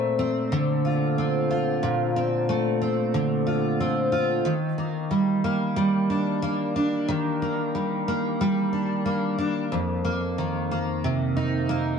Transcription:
Already playing: A#2 A3 C4
0.19 C4
0.52 D3
0.85 F4
1.18 C4
1.51 F4
1.83 A#2
2.16 C4
2.49 A3
2.82 C4
3.14 D3
3.47 F4
3.80 C4
4.12 F4
4.45 D#3
4.78 A#3
5.11 G3
5.44 A#3
5.76 G3
6.10 D4
6.42 A#3
6.76 D4
7.08 D#3
7.42 A#3
7.75 G3
8.08 A#3
8.41 G3
8.73 D4
9.06 A#3
9.38 D4
9.72 F2
10.05 A#3
10.38 D#3
10.71 A#3
11.04 C3
11.37 D#4
11.69 A#3

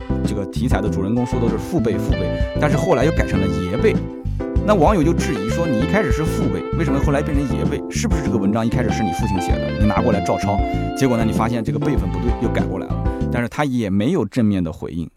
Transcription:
Already playing: C4 G4 B4
0.09 C2 C4 E4 G4 B4, snare
0.24 snare, closed hi-hat
0.56 D2, closed hi-hat
0.71 C4 E4 G4 B4, kick
0.86 E2, closed hi-hat
1.17 C4 G4 A4 A5, muted fingered electric bass stroke, closed hi-hat
1.32 A1 C4 E4 G4 B4, closed hi-hat
1.47 G5, snare, closed hi-hat
1.63 closed hi-hat
1.78 A2 E5, open hi-hat
1.93 C4 E4 G4 B4
2.09 A1 C4 G4 A4, kick, closed hi-hat
2.13 D5
2.25 closed hi-hat
2.40 kick, snare, closed hi-hat
2.55 A1 C4 E4 G4 B4, closed hi-hat
2.71 E5, snare, closed hi-hat
3.01 A1 C5, closed hi-hat
3.17 C4 E4 G4 C5, kick, closed hi-hat
3.32 D2 A4, closed hi-hat
3.49 closed hi-hat
3.63 C4 G4 A4, closed hi-hat
3.78 A1 C4 E4 G4 B4, closed hi-hat
3.94 snare, closed hi-hat
4.10 closed hi-hat
4.25 G1, open hi-hat
4.40 C4 E4 G4 B4, closed hi-hat
4.55 A1 C4 G4 C5, kick, closed hi-hat
4.86 kick, closed hi-hat
5.02 C2 C4 E4 G4 B4
5.18 G4, snare, closed hi-hat
5.36 A4
5.48 D2 C5, open hi-hat
5.64 C4 E4 G4 C5
5.79 E2 A4, closed hi-hat
6.09 C4 G4 A4, muted fingered electric bass stroke, kick, closed hi-hat
6.26 A1 C4 E4 G4 B4, closed hi-hat
6.41 snare, closed hi-hat
6.57 closed hi-hat
6.72 C2, open hi-hat
6.88 C4 E4 G4 B4
7.03 D2 D4 F4 C5, kick, closed hi-hat
7.19 closed hi-hat
7.34 kick, snare, closed hi-hat
7.50 D2 C4 E4 F4 A4, closed hi-hat
7.65 snare, closed hi-hat
7.95 D2, closed hi-hat
8.11 C4 E4 F4 A4, kick, closed hi-hat
8.27 G2, closed hi-hat
8.42 closed hi-hat
8.58 F3 D4 C5, closed hi-hat
8.72 D2 C4 E4 F4 A4, closed hi-hat
8.88 G5, snare, closed hi-hat
9.04 closed hi-hat
9.19 C2, open hi-hat
9.23 A5
9.35 C4 E4 F4 A4 G5, closed hi-hat
9.50 D2 D4 F4 C5 D5, kick, closed hi-hat
9.69 C5
9.81 D5, kick, closed hi-hat
9.97 F2 C4 E4 F4 A4 C5
10.12 F5, snare, closed hi-hat
10.43 G2, closed hi-hat
10.58 C4 D4 F4 A4, kick
10.73 A1, closed hi-hat
11.04 F3 D4 C5, muted fingered electric bass stroke, closed hi-hat
11.20 D2 C4 E4 F4 A4, closed hi-hat
11.35 snare, closed hi-hat
11.51 closed hi-hat
11.66 D3, open hi-hat
11.82 C4 E4 F4 A4
11.96 A1 C4 G4 A4, kick, closed hi-hat
12.13 closed hi-hat
12.28 G3 C4 E4 G4, kick, snare, closed hi-hat
12.43 A1 C4 E4 G4 B4, closed hi-hat
12.59 snare, closed hi-hat
12.90 A1 G3 C4 E4 G4, closed hi-hat
13.05 C4 E4 G4 B4, kick, closed hi-hat
13.21 D2, closed hi-hat
13.37 closed hi-hat

